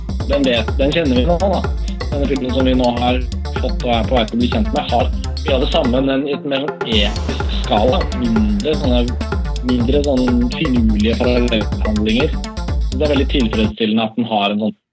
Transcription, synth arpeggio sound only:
0.20 D3
0.33 A3
0.44 F3
0.57 D3
0.92 C3
1.29 D3
1.40 A3
1.53 F3
1.64 D3
2.01 C3
2.36 D3
2.49 A3
2.60 F3
2.73 D3
3.08 C3
3.45 D3
3.56 A3
3.69 F3
3.80 D3
4.17 C3
4.52 D3
4.65 A3
4.76 F3
4.89 D3
5.24 C3
5.61 D3
5.72 A3
5.85 F3
5.96 D3
6.33 F3
6.68 F3
6.81 D3
6.92 D3
7.05 A3
7.16 F3
7.29 D3
7.64 C3
8.01 D3
8.12 A3
8.25 F3
8.36 D3
8.73 C3
9.08 D3
9.21 A3
9.32 F3
9.45 D3
9.80 C3
10.17 D3
10.28 A3
10.41 F3
10.52 D3
10.89 C3
11.24 D3
11.37 A3
11.48 F3
11.61 D3
11.96 C3
12.33 D3
12.44 A3
12.57 F3
12.68 D3
13.05 C3
13.40 D3
13.53 A3
13.64 F3

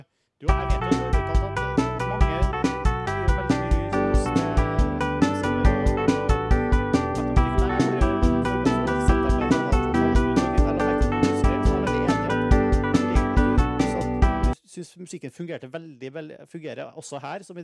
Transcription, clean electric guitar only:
0.49 E4 G4
0.82 F#4 A4
1.14 E4 G4
1.57 G4 B4
1.78 E4 A4
2.00 G4 B4
2.21 E4 G4
2.53 F#4 A4
2.64 G4 B4
2.86 F#4 A4
3.07 E4 G4
3.29 G4 B4
3.50 D4 G4
3.93 D4 G4
4.26 F#4 A4
4.58 E4 G4
5.01 G4 B4
5.22 D4 A4
5.44 G4 B4
5.65 D4 G4
5.97 F#4 A4
6.08 G4 B4
6.30 F#4 A4
6.51 D4 G4
6.72 G4 B4
6.94 D4 G4
7.37 E4 G4
7.69 F#4 A4
8.02 E4 G4
8.45 G4 B4
8.66 E4 A4
8.88 G4 B4
9.09 E4 G4
9.41 F#4 A4
9.52 G4 B4
9.73 F#4 A4
9.94 E4 G4
10.16 G4 B4
10.37 D4 G4
10.80 D4 G4
11.12 F#4 A4
11.44 E4 G4
11.87 G4 B4
12.09 D4 A4
12.30 G4 B4
12.52 D4 G4
12.84 G4 B4
12.94 D4 A4
13.15 E4 G4
13.37 G4 B4
13.58 F#4 A4
13.79 D4 G4
14.22 E4 G4

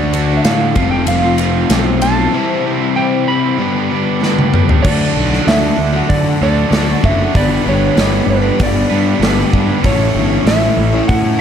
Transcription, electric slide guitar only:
Already playing: D5
0.37 E5
0.45 F5
0.91 G5
1.08 F5
2.02 A5
2.96 G5
3.28 B5
4.83 D5
5.48 E5
6.09 D5
6.43 D5
7.05 E5
7.37 D5
7.69 C#5
8.30 B4
8.63 D5
9.86 C#5
10.47 E5
11.08 F#5

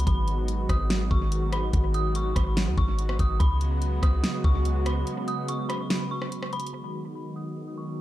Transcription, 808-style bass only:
0.07 G#1
0.69 G#1
1.11 G#1
1.73 G#1
2.36 G#1
2.67 D#2
2.78 G#1
3.19 G#1
3.40 C#2
4.03 C#2
4.44 C#2

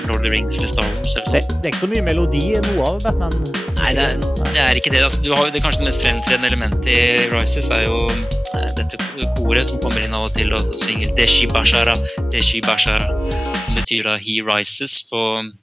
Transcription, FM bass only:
0.13 B1
0.73 F#1
1.04 F#1
1.49 D#2
1.95 B1
2.54 B1
3.00 F#1
3.09 F#1
3.31 A#1
3.77 F#1
4.36 C#2
4.68 C#2
5.13 A#1
5.59 F#1
6.04 F#1
6.50 C#2
6.64 C#2
6.72 B1
6.95 D#2
7.40 B1
8.00 F#1
8.31 F#1
8.77 D#2
9.22 B1
9.82 B1
10.27 F#1
10.36 F#1
10.59 A#1
11.04 F#1
11.64 C#2
11.95 C#2
12.40 A#1
12.86 F#1
13.68 F#1

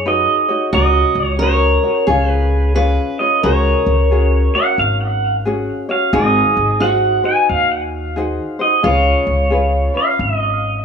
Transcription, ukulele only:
0.06 D#4 F#4 B4 C#5
0.48 D#4 F#4 C#5
0.73 C#4 F#4 A#4 C#5
1.40 C#4 F#4 A#4 C#5
1.84 C#4 F#4 C#5
2.08 C#4 F4 G#4 C#5
2.75 C#4 F4 G#4 C#5
3.20 C#4 F4 C#5
3.44 C#4 F#4 G#4 C#5
4.11 C#4 F#4 G#4 C#5
4.55 C#4 F#4 C#5
5.45 C#4 F#4 G#4 C#5
5.89 C#4 F#4 C#5
6.13 D#4 F#4 G#4 C5
6.80 D#4 F#4 G#4 C5
7.23 D#4 F#4 C5
8.16 D#4 F#4 G#4 C5
8.59 D#4 F#4 C5
8.83 C#4 F4 G#4 B4
9.50 C#4 F4 G#4 B4
9.94 C#4 F4 B4

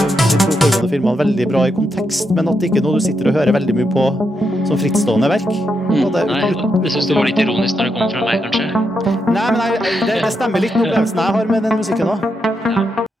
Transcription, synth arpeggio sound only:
0.19 E4
0.40 G3
0.61 G3
0.72 G3
0.82 F#3
1.03 A3
1.24 G#3
1.46 A3
1.57 F#3
1.78 A3
1.99 G#3
2.20 A3
2.30 F#3
2.51 A3
2.72 G#3
2.93 A3
3.05 F#3
3.26 A3
3.47 G#3
3.68 A3
3.78 F#3
3.99 A3
4.20 G#3
4.41 A3
4.52 F#3
4.74 A3
4.95 G#3
5.16 A3
5.26 F#3
5.47 A3
5.68 G#3
5.89 A3
6.00 F#3
6.21 A3
6.43 G#3
6.64 A3
6.74 F#3
6.95 A3
7.16 G#3
7.37 A3
7.48 F#3
7.58 G3
7.79 A#3
8.01 A3
8.22 A#3
8.33 G3
8.54 A#3
8.75 A3
8.96 A#3
9.06 G3
9.27 A#3
9.48 A3
9.69 A#3
9.81 G3
10.02 A#3
10.23 A3
10.44 A#3
10.54 G3
10.75 A#3
10.96 A3
11.17 A#3
11.29 G3
11.50 A#3
11.71 A3
11.92 A#3
12.02 G3
12.23 A#3
12.44 A3
12.65 A#3
12.76 G3
12.98 A#3

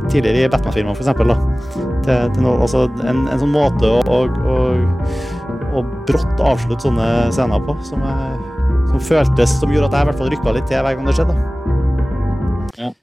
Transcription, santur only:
Already playing: C4 E4 G4 A#4 C5
0.04 G3
0.23 E4
0.36 E4
0.67 G4
1.16 F4
1.28 G3
1.47 E4
1.78 C4
1.91 C4
2.09 C4
2.21 E4
2.52 C4
3.02 C5
3.14 A#4
3.33 E4
3.94 G4
4.25 C#4
4.38 C#4
4.69 G4
4.99 G3
5.18 E4
5.30 E4
5.61 G4
6.11 F4
6.24 G3
6.42 E4
6.73 C4
6.85 C4
7.04 C4
7.16 E4
7.47 C4
7.97 C5
8.09 A#4
8.27 E4
8.89 G4
9.19 C4
9.32 C4
9.63 G4
9.94 G3
10.12 E4
10.25 A#3
10.56 G4
11.05 F4
11.17 G3
11.36 E4
11.67 C4
11.80 C4
11.98 C4
12.11 E4
12.42 C4

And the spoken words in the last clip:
tidligere i Batman-filmer, f.eks. Til, til altså en, en sånn måte å, å, å, å brått avslutte sånne scener på, som, jeg, som føltes Som gjorde at jeg i hvert fall rykka litt til hver gang det skjedde. Ja.